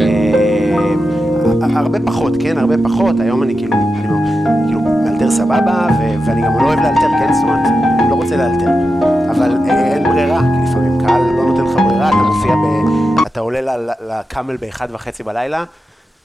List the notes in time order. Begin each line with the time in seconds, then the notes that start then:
Already playing: D#2 F3 A#3 D#4 F4 D#5
0.14 D#4
0.33 F3 C5
0.51 D#4
0.70 F3 F5 A#5
0.77 D#6
0.88 D#4
1.08 F4
1.27 D#4
1.44 A#2 A#4
1.65 C#4
1.84 F4
2.04 A#3
2.24 C#4
2.42 F4
2.60 A#3
2.78 F4
2.99 A#3
3.17 F4
3.36 G4
3.55 F4
3.72 G#2 G#5
4.10 D#3
4.46 A#3 F5
4.85 D#4 D#5
5.20 A#3
5.53 G#3 G5
5.89 D#2 G#5
6.26 A#2
6.42 G5
6.60 C#4 A#5
6.78 G#5
6.96 D#4 A#5
7.13 G5
7.28 C#4 G#5
7.47 G5
7.65 A#3 G#5
7.83 G5
7.99 F2 G#5
8.34 F3
8.66 C#4 F5
9.01 D#4 D#5
9.36 C#4
9.70 G#3 G5
10.05 F2 G#5
10.39 C3
10.76 C4
11.08 F4 A#5
11.43 C4
11.78 G3 G#5
12.12 G#2 C6
12.48 D#3 A#5
12.82 A#3
13.18 D#4 C#6